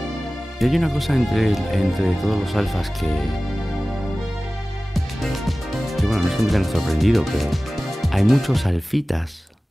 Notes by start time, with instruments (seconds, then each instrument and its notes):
Already playing: fingered electric bass C2, string section F4 F5, violin section D5
0.08 analog synth pad D#3 A#3 C4 D4 A#4
0.60 fingered electric bass F1
0.85 analog synth pad F3 G#3 C4 D#4 G4
1.05 violin section A#4
1.11 violin section G#4
1.24 analog synth pad F3 G#3 C4 D#4 G5
1.63 violin section C5
1.88 violin section A#4
2.14 violin section G#4
2.40 violin section G4
2.65 fingered electric bass G1
2.79 violin section D#4
2.90 analog synth pad F3 G3 A#3 D4 G4, violin section F4
3.17 violin section G4
3.29 analog synth pad F3 G3 A#3 D4 G4
3.42 violin section G4
4.19 violin section A#4
4.45 violin section G4
4.96 fingered electric bass C2, analog synth pad D#3 A#3 C4 D4 G4, string section F4 F5, violin section G4, kick, closed hi-hat, crash, impact, cabasa
5.10 finger snap, closed hi-hat, cabasa
5.21 fingered electric bass C3, clean electric guitar D#4 A#4 C5 D5, violin section A#4, open hi-hat
5.35 analog synth pad D#3 A#3 C4 G4 D5, finger snap, muted fingered electric bass stroke, closed hi-hat, cabasa
5.47 fingered electric bass C2, muted clean electric guitar stroke, kick, snare, closed hi-hat, cabasa
5.61 clean electric guitar D#4 A#4 C5 D5, closed hi-hat, cabasa
5.73 fingered electric bass C3, violin section C5, open hi-hat
5.87 closed hi-hat, cabasa
5.98 fingered electric bass C2, violin section D5, kick, closed hi-hat, cabasa
6.12 closed hi-hat, cabasa
6.23 fingered electric bass C3, clean electric guitar D#4 A#4 C5 D5, open hi-hat
6.38 muted fingered electric bass stroke, closed hi-hat, cabasa
6.49 fingered electric bass C2, clean electric guitar D#4 A#4 C5 D5, violin section C5, kick, snare, closed hi-hat, cabasa
6.63 closed hi-hat, cabasa
6.75 fingered electric bass C3, violin section A#4, open hi-hat
6.89 muted clean electric guitar stroke, closed hi-hat, cabasa
7.00 fingered electric bass C2, analog synth pad D#3 A#3 C4 G4 D5, violin section A#4, kick, closed hi-hat, cabasa
7.15 finger snap, closed hi-hat, cabasa
7.26 fingered electric bass C3, clean electric guitar D#4 A#4 C5 D5, violin section G4, open hi-hat
7.40 analog synth pad D#3 A#3 C4 G4 D5, finger snap, muted fingered electric bass stroke, closed hi-hat, cabasa
7.52 fingered electric bass C2, violin section G4, muted clean electric guitar stroke, kick, snare, closed hi-hat, cabasa
7.66 clean electric guitar D#4 A#4 C5 D5, finger snap, closed hi-hat, cabasa
7.78 fingered electric bass C3, open hi-hat
7.92 closed hi-hat, cabasa
8.03 fingered electric bass C2, muted clean electric guitar stroke, kick, closed hi-hat, cabasa
8.17 closed hi-hat, cabasa
8.29 fingered electric bass C3, clean electric guitar D#4 A#4 C5 D5, open hi-hat
8.43 muted fingered electric bass stroke, closed hi-hat, cabasa
8.54 fingered electric bass C2, clean electric guitar D#4 A#4 C5 D5 A#5, kick, snare, closed hi-hat, cabasa